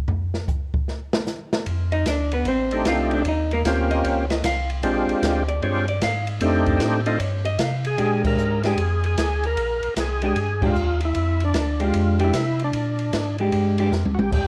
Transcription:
0.08 floor tom
0.34 snare
0.48 kick, hi-hat pedal
0.74 kick
0.88 snare
1.13 snare
1.27 snare, hi-hat pedal
1.53 snare
1.66 F2, kick, ride
1.92 D#4 D#5, ride
2.06 D2 D4 D5, kick, snare, hi-hat pedal, ride
2.32 B3 B4, ride
2.45 A1 C4 C5, kick, ride
2.71 A3 C4 D4 D#4 G4, ride
2.85 C2 F4 F5, kick, snare, hi-hat pedal, ride
3.11 D4 D5, ride
3.25 D#2 D#4 D#5, kick, ride
3.51 A#3 A#4, ride
3.65 D2 A#3 C4 C#4 F4 G4, kick, snare, hi-hat pedal, ride
3.91 D#5, ride
4.04 C#2 C#5, kick, ride
4.30 D#5, snare, ride
4.44 C2 F5, kick, snare, hi-hat pedal, ride
4.70 ride
4.83 A#1 G#3 C4 D4 F4 G4, kick, ride
5.07 A#1, ride
5.22 D2, kick, snare, hi-hat pedal, ride
5.48 D5, ride
5.62 G2 G#3 C4 D4 F4 G4 C#5, kick, ride
5.88 D5, ride
6.01 G#2 F5, kick, snare, hi-hat pedal, ride
6.27 ride
6.41 F2 A3 C4 D4 D#4 G4, kick, ride
6.66 kick, ride
6.80 A2, kick, snare, hi-hat pedal, ride
7.06 A3 C4 D4 D#4 F4 D#5, ride
7.20 G2 C#5, kick, ride
7.45 D#5, ride
7.59 C3 F5, kick, snare, hi-hat pedal, ride
7.85 G#4, ride
7.98 A#2 G#3 D4 G4, kick, ride
8.25 A#4, kick, crash
8.37 G#2, hi-hat pedal
8.64 G#3 D4 G4 G#4, snare, ride
8.78 F2, kick, ride
9.04 G#4, ride
9.17 D2, kick, snare, hi-hat pedal, ride
9.43 A#4, ride
9.57 A#1, kick, ride
9.81 A#1, ride
9.96 C2 G#4, kick, snare, hi-hat pedal, ride
10.22 G#3 D4 G4, ride
10.26 G#4
10.36 G2, kick, ride
10.62 G#3 D4 G4, kick, crash
10.66 F4
10.75 D#2, hi-hat pedal
11.01 ride
11.05 E4
11.15 F2, kick, ride
11.40 ride
11.45 D4
11.54 D2, kick, snare, hi-hat pedal, ride
11.80 G#3 D4 G4, ride
11.84 F4
11.94 F2, kick, ride
12.19 G#3 D4 G4, ride
12.24 E4
12.33 C3, kick, snare, hi-hat pedal, ride
12.59 ride
12.64 D4
12.73 A#2, kick, ride
12.99 ride
13.13 G#2, kick, snare, hi-hat pedal, ride
13.38 G#3 D4 G4, ride
13.52 G2, kick, ride
13.78 G#3 D4 G4, ride
13.92 F2, snare, hi-hat pedal
14.04 D2, high tom
14.14 A#1 F#4
14.19 G4, high tom
14.31 D#2 G4, kick, crash

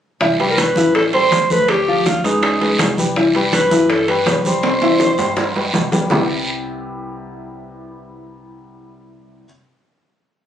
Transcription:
0.20 C2 E3 E4 E5, high bongo, high conga, long guiro
0.39 G3 G4 B4, high conga, high timbale
0.51 A#4
0.58 B4, high bongo, high conga, high timbale, short guiro
0.76 A1 E3 E4 E5, high conga, short guiro
0.95 A4, high bongo, high conga, high timbale, long guiro
1.13 G3 G4 A4 C5, high conga, high timbale
1.31 D2, high bongo, low bongo, high conga, high timbale, short guiro
1.50 A3 A4 B4 C5, high conga, short guiro
1.68 G4, high bongo, high conga, high timbale, long guiro
1.87 F3 F4 F5, high bongo, high conga
2.06 F4, high bongo, high conga, high timbale, short guiro
2.23 C#2 G#3 D#4 G#4 B4, high conga, high timbale, short guiro
2.43 high bongo, high conga, high timbale, long guiro
2.61 G#3 G#4 B4, high bongo, high conga, high timbale
2.79 C2, high bongo, low bongo, high conga, high timbale, low timbale, short guiro
2.97 G3 G4 B4, high bongo, high conga, short guiro
3.16 E3 E4 E5, high bongo, high conga, long guiro
3.34 G3 G4 B4, high conga, high timbale
3.52 B4, high bongo, high conga, high timbale, short guiro
3.71 G2 E3 E4 E5, high conga, short guiro
3.90 A4, high bongo, high conga, high timbale, long guiro
4.08 G3 G4 B4, high conga, high timbale
4.26 C2, high bongo, low bongo, high conga, high timbale, low timbale, short guiro
4.38 B4
4.45 G3 G4 C5, high conga, short guiro
4.63 high bongo, high conga, high timbale, long guiro
4.82 E3 E4 E5, high bongo, high conga, high timbale
5.00 high bongo, high conga, high timbale, short guiro
5.18 G2 G3 G4 C5, high bongo, high conga, low timbale, short guiro
5.36 high bongo, high conga, low timbale, long guiro
5.55 G3 G4 B4, high conga, low timbale
5.74 C2, low bongo, high conga, low timbale, short guiro
5.92 G3 G4 B4, low bongo, high conga, low timbale, short guiro
6.10 C2 C3 G3 B3 C4 E4 G4, low bongo, low conga, low timbale, long guiro

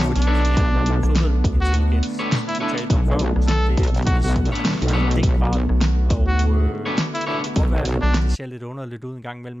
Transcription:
Already playing: B1 D3 A3 B3 D4
0.15 B1 D4, closed hi-hat
0.22 closed hi-hat
0.27 D4 A4 B4 C#5
0.45 closed hi-hat
0.57 B1, kick, closed hi-hat
0.86 closed hi-hat
1.03 B1, cross-stick
1.16 snare, closed hi-hat
1.44 D2, kick, closed hi-hat
1.61 F#4
1.74 closed hi-hat
2.03 closed hi-hat
2.19 D4 A4 B4 C#5
2.32 snare, closed hi-hat
2.48 E4, closed hi-hat
2.55 closed hi-hat
2.60 D4 E4 A4 B4 C#5
2.78 closed hi-hat
2.90 B1, kick, closed hi-hat
3.19 closed hi-hat
3.36 B1, cross-stick
3.48 A4, snare, closed hi-hat
3.77 B1, kick, closed hi-hat
3.83 closed hi-hat
3.87 closed hi-hat
3.94 closed hi-hat
3.97 closed hi-hat
4.02 F#4, closed hi-hat
4.07 kick, closed hi-hat
4.23 B1 F#4
4.36 kick, closed hi-hat
4.45 closed hi-hat
4.52 D4 A4 B4 C#5, closed hi-hat
4.65 snare, closed hi-hat
4.68 snare
4.70 snare
4.73 snare
4.75 snare
4.79 B1, snare, closed hi-hat
4.88 closed hi-hat
4.93 D4 A4 B4 C#5
5.11 closed hi-hat
5.23 B1 F#4, kick, closed hi-hat
5.53 closed hi-hat
5.69 B1, cross-stick
5.81 snare, closed hi-hat
6.10 D2, kick, closed hi-hat
6.27 F#4
6.39 closed hi-hat
6.86 D4 A4 B4 C#5
6.98 snare, closed hi-hat
7.14 E4, closed hi-hat
7.21 closed hi-hat
7.27 D4 E4 A4 B4 C#5, cross-stick
7.44 closed hi-hat
7.56 B1, kick, closed hi-hat
7.85 closed hi-hat
8.02 B1 D4, cross-stick
8.14 snare, closed hi-hat

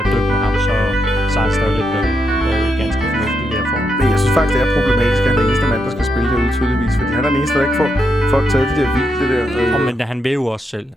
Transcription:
Already playing: G4
0.04 G1 G2 B3 D4 G4
0.28 B3 B4
0.42 G1 G4
0.54 B4
0.68 D5
0.78 G3 D4
0.92 G1 B4
1.04 D4 A4 B4
1.17 G4
1.29 D3 B3 B4
1.45 A4
1.53 D4 D5
1.66 muted clean electric guitar stroke
1.78 G4 A4
1.91 A4
2.03 C2 C3 C4 E4 G4
2.28 C4 F#4
2.41 C2 A4
2.52 G4
2.65 muted clean electric guitar stroke
2.77 G3 C4
2.90 C2 G4
3.01 D2 D3 B3 A4
3.14 B4
3.27 B3 C5
3.51 D5
3.65 B4
3.75 F#3 F#4 A4
3.89 B4
4.00 G1 G2 B3 D4 G4
4.26 B3 B4
4.38 G1 G4
4.49 B4
4.63 D5
4.75 G3 D4
4.87 G1 B4
4.97 A4 B4
5.02 D4
5.12 G4
5.24 D3 B3 B4
5.37 A4
5.48 D5
5.62 B4
5.72 G4
5.96 C2 C3 C4 E4 G4
6.24 F#4, muted nylon-string guitar stroke
6.37 C2 A4
6.49 G4
6.62 A4
6.73 G3 E4
6.86 A1 G4
6.97 D2 D3 B3 D4 A4
7.12 B4
7.23 B3 C5
7.47 D4 D5
7.61 B4
7.72 F#3 D4 A4
7.85 B4
7.95 G1 G2 G4 A4
8.21 D4 B4
8.35 G4
8.46 G3 G4 B4
8.59 D5
8.70 D2 B3
8.83 C2 B4
8.94 D2 D3 A4
8.99 F#4
9.09 F#4
9.20 D4 A4
9.45 F#3 F#4
9.59 B4
9.71 D4 F#4

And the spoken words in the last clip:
et dyk med ham, så, så har han stadigvæk været, været ganske fornuftig i det her for. Men jeg synes faktisk, det er problematisk, at han er eneste mand, der skal spille derude tydeligvis, fordi han er den eneste, der ikke får, får taget de der hvil, det der. Øh, Og, men han vil jo også selv.